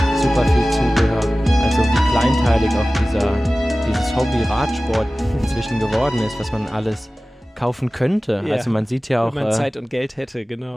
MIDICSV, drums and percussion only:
0, 0, Header, 1, 2, 480
1, 0, Start_track
1, 0, Key_signature, 4, "minor"
1, 0, Tempo, 495868
1, 1421, Time_signature, 4, 2, 24, 8
1, 10315, End_track
2, 0, Start_track
2, 0, Title_t, "Drums"
2, 218, Note_on_c, 9, 42, 66
2, 315, Note_off_c, 9, 42, 0
2, 342, Note_on_c, 9, 42, 30
2, 439, Note_off_c, 9, 42, 0
2, 456, Note_on_c, 9, 36, 112
2, 461, Note_on_c, 9, 42, 43
2, 553, Note_off_c, 9, 36, 0
2, 558, Note_off_c, 9, 42, 0
2, 699, Note_on_c, 9, 42, 71
2, 796, Note_off_c, 9, 42, 0
2, 937, Note_on_c, 9, 36, 109
2, 940, Note_on_c, 9, 39, 94
2, 940, Note_on_c, 9, 42, 43
2, 1033, Note_off_c, 9, 36, 0
2, 1037, Note_off_c, 9, 39, 0
2, 1037, Note_off_c, 9, 42, 0
2, 1180, Note_on_c, 9, 42, 65
2, 1277, Note_off_c, 9, 42, 0
2, 1417, Note_on_c, 9, 36, 106
2, 1419, Note_on_c, 9, 42, 44
2, 1514, Note_off_c, 9, 36, 0
2, 1516, Note_off_c, 9, 42, 0
2, 1659, Note_on_c, 9, 42, 67
2, 1756, Note_off_c, 9, 42, 0
2, 1780, Note_on_c, 9, 42, 29
2, 1877, Note_off_c, 9, 42, 0
2, 1897, Note_on_c, 9, 36, 95
2, 1902, Note_on_c, 9, 39, 94
2, 1902, Note_on_c, 9, 42, 46
2, 1994, Note_off_c, 9, 36, 0
2, 1999, Note_off_c, 9, 39, 0
2, 1999, Note_off_c, 9, 42, 0
2, 2140, Note_on_c, 9, 42, 62
2, 2237, Note_off_c, 9, 42, 0
2, 2262, Note_on_c, 9, 42, 31
2, 2359, Note_off_c, 9, 42, 0
2, 2378, Note_on_c, 9, 36, 103
2, 2382, Note_on_c, 9, 42, 44
2, 2474, Note_off_c, 9, 36, 0
2, 2479, Note_off_c, 9, 42, 0
2, 2621, Note_on_c, 9, 42, 64
2, 2718, Note_off_c, 9, 42, 0
2, 2859, Note_on_c, 9, 36, 108
2, 2861, Note_on_c, 9, 39, 86
2, 2861, Note_on_c, 9, 42, 40
2, 2955, Note_off_c, 9, 36, 0
2, 2958, Note_off_c, 9, 39, 0
2, 2958, Note_off_c, 9, 42, 0
2, 3101, Note_on_c, 9, 42, 60
2, 3198, Note_off_c, 9, 42, 0
2, 3339, Note_on_c, 9, 36, 106
2, 3342, Note_on_c, 9, 42, 43
2, 3436, Note_off_c, 9, 36, 0
2, 3439, Note_off_c, 9, 42, 0
2, 3581, Note_on_c, 9, 42, 61
2, 3678, Note_off_c, 9, 42, 0
2, 3701, Note_on_c, 9, 42, 28
2, 3798, Note_off_c, 9, 42, 0
2, 3819, Note_on_c, 9, 36, 103
2, 3822, Note_on_c, 9, 39, 87
2, 3822, Note_on_c, 9, 42, 42
2, 3916, Note_off_c, 9, 36, 0
2, 3918, Note_off_c, 9, 39, 0
2, 3918, Note_off_c, 9, 42, 0
2, 4061, Note_on_c, 9, 42, 57
2, 4157, Note_off_c, 9, 42, 0
2, 4182, Note_on_c, 9, 42, 27
2, 4278, Note_off_c, 9, 42, 0
2, 4299, Note_on_c, 9, 36, 98
2, 4299, Note_on_c, 9, 42, 39
2, 4396, Note_off_c, 9, 36, 0
2, 4396, Note_off_c, 9, 42, 0
2, 4539, Note_on_c, 9, 42, 63
2, 4636, Note_off_c, 9, 42, 0
2, 4780, Note_on_c, 9, 36, 105
2, 4783, Note_on_c, 9, 39, 87
2, 4783, Note_on_c, 9, 42, 39
2, 4876, Note_off_c, 9, 36, 0
2, 4880, Note_off_c, 9, 39, 0
2, 4880, Note_off_c, 9, 42, 0
2, 5020, Note_on_c, 9, 42, 63
2, 5117, Note_off_c, 9, 42, 0
2, 5260, Note_on_c, 9, 36, 103
2, 5260, Note_on_c, 9, 42, 40
2, 5357, Note_off_c, 9, 36, 0
2, 5357, Note_off_c, 9, 42, 0
2, 5500, Note_on_c, 9, 42, 62
2, 5597, Note_off_c, 9, 42, 0
2, 5621, Note_on_c, 9, 42, 27
2, 5718, Note_off_c, 9, 42, 0
2, 5740, Note_on_c, 9, 36, 94
2, 5742, Note_on_c, 9, 39, 92
2, 5742, Note_on_c, 9, 42, 42
2, 5837, Note_off_c, 9, 36, 0
2, 5838, Note_off_c, 9, 39, 0
2, 5838, Note_off_c, 9, 42, 0
2, 5984, Note_on_c, 9, 42, 57
2, 6080, Note_off_c, 9, 42, 0
2, 6106, Note_on_c, 9, 42, 27
2, 6203, Note_off_c, 9, 42, 0
2, 6220, Note_on_c, 9, 36, 101
2, 6222, Note_on_c, 9, 42, 41
2, 6317, Note_off_c, 9, 36, 0
2, 6319, Note_off_c, 9, 42, 0
2, 6462, Note_on_c, 9, 42, 63
2, 6559, Note_off_c, 9, 42, 0
2, 6700, Note_on_c, 9, 36, 101
2, 6703, Note_on_c, 9, 39, 91
2, 6703, Note_on_c, 9, 42, 38
2, 6797, Note_off_c, 9, 36, 0
2, 6800, Note_off_c, 9, 39, 0
2, 6800, Note_off_c, 9, 42, 0
2, 6941, Note_on_c, 9, 42, 62
2, 7038, Note_off_c, 9, 42, 0
2, 7181, Note_on_c, 9, 36, 102
2, 7182, Note_on_c, 9, 42, 41
2, 7278, Note_off_c, 9, 36, 0
2, 7279, Note_off_c, 9, 42, 0
2, 7423, Note_on_c, 9, 42, 65
2, 7520, Note_off_c, 9, 42, 0
2, 7542, Note_on_c, 9, 42, 28
2, 7639, Note_off_c, 9, 42, 0
2, 7660, Note_on_c, 9, 36, 104
2, 7661, Note_on_c, 9, 39, 103
2, 7661, Note_on_c, 9, 42, 43
2, 7757, Note_off_c, 9, 36, 0
2, 7758, Note_off_c, 9, 39, 0
2, 7758, Note_off_c, 9, 42, 0
2, 7903, Note_on_c, 9, 42, 63
2, 8000, Note_off_c, 9, 42, 0
2, 8022, Note_on_c, 9, 42, 30
2, 8119, Note_off_c, 9, 42, 0
2, 8139, Note_on_c, 9, 36, 100
2, 8141, Note_on_c, 9, 42, 41
2, 8236, Note_off_c, 9, 36, 0
2, 8238, Note_off_c, 9, 42, 0
2, 8383, Note_on_c, 9, 42, 63
2, 8480, Note_off_c, 9, 42, 0
2, 8620, Note_on_c, 9, 36, 101
2, 8623, Note_on_c, 9, 39, 92
2, 8623, Note_on_c, 9, 42, 44
2, 8717, Note_off_c, 9, 36, 0
2, 8720, Note_off_c, 9, 39, 0
2, 8720, Note_off_c, 9, 42, 0
2, 8862, Note_on_c, 9, 42, 63
2, 8959, Note_off_c, 9, 42, 0
2, 10315, End_track
0, 0, End_of_file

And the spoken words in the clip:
super viel Zubehör, also wie kleinteilig auch dieser, dieses Hobby Radsport inzwischen geworden ist, was man alles kaufen könnte. Ja, also man sieht ja auch. Wenn man äh, Zeit und Geld hätte, genau.